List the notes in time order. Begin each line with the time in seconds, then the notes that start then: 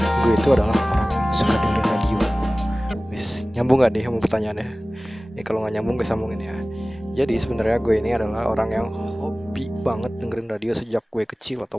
Already playing: F3 G3 G5
0.00 D#2 A#3 C4 A#4, snare, closed hi-hat
0.06 F4
0.22 snare
0.36 snare, closed hi-hat
0.57 kick
0.73 G4, snare, closed hi-hat, darbuka tek
0.94 kick
1.10 D2 F4, closed hi-hat
1.43 G#3 C4
1.48 D4 F4, snare, closed hi-hat
1.67 closed hi-hat
1.83 A#2, snare, closed hi-hat
2.03 kick
2.20 A#1, snare, closed hi-hat, darbuka tek
2.42 snare
2.58 closed hi-hat
2.91 F2 F3 G#3 A#3 G4
2.96 D#4 G4
5.83 G3 A#3
5.87 D#2 C4 F4
7.29 G#3 C4
7.33 D2 D4 F4
8.75 F2 G#3 A#3
8.80 D#4 G4